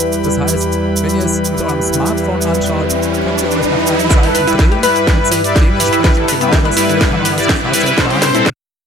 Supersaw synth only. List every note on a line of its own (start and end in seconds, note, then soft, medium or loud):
0.00 0.21 G3 medium
0.00 0.21 E4 medium
0.00 0.21 B4 medium
0.23 4.08 G3 medium
0.23 4.08 E4 medium
0.23 4.08 B4 medium
4.11 4.20 G3 medium
4.11 4.19 E4 medium
4.11 4.20 B4 medium
4.23 4.31 G3 medium
4.23 4.31 E4 medium
4.23 4.31 A4 medium
4.47 4.60 G3 medium
4.47 4.60 E4 medium
4.47 4.60 B4 medium
4.72 4.80 G3 medium
4.72 4.80 E4 medium
4.72 4.80 B4 medium
4.83 5.05 G3 loud
4.83 5.05 E4 medium
4.83 5.05 B4 loud
5.07 5.18 G3 loud
5.07 5.18 E4 medium
5.07 5.18 B4 loud
5.20 5.28 G3 medium
5.20 5.28 E4 medium
5.20 5.28 B4 loud
5.44 5.57 G3 medium
5.44 5.57 E4 medium
5.44 5.57 D5 loud
5.68 5.77 G3 medium
5.68 5.77 E4 medium
5.68 5.77 B4 loud
5.80 6.01 G3 loud
5.80 6.01 E4 medium
5.80 6.01 B4 loud
6.04 6.13 E4 medium
6.04 6.13 B4 loud
6.17 6.25 G3 medium
6.17 6.25 E4 medium
6.17 6.25 A4 medium
6.41 6.54 G3 medium
6.41 6.54 E4 medium
6.41 6.54 B4 medium
6.65 6.73 G3 medium
6.65 6.73 E4 medium
6.65 6.73 B4 medium
6.77 6.98 G3 loud
6.77 6.98 E4 medium
6.77 6.98 B4 loud
7.01 7.12 G3 loud
7.01 7.12 E4 medium
7.01 7.12 B4 loud
7.14 7.22 G3 medium
7.14 7.22 E4 medium
7.14 7.22 B4 loud
7.38 7.51 G3 medium
7.38 7.51 E4 medium
7.38 7.51 D5 loud
7.62 7.71 G3 medium
7.62 7.71 E4 medium
7.62 7.71 B4 loud
7.73 7.95 G3 loud
7.73 7.95 E4 medium
7.73 7.95 B4 loud
7.98 8.07 G3 medium
7.98 8.07 C4 medium
7.98 8.07 A4 medium
8.10 8.18 G3 medium
8.10 8.18 C4 medium
8.10 8.18 G4 loud
8.35 8.48 G3 medium
8.35 8.48 C4 medium
8.35 8.48 A4 medium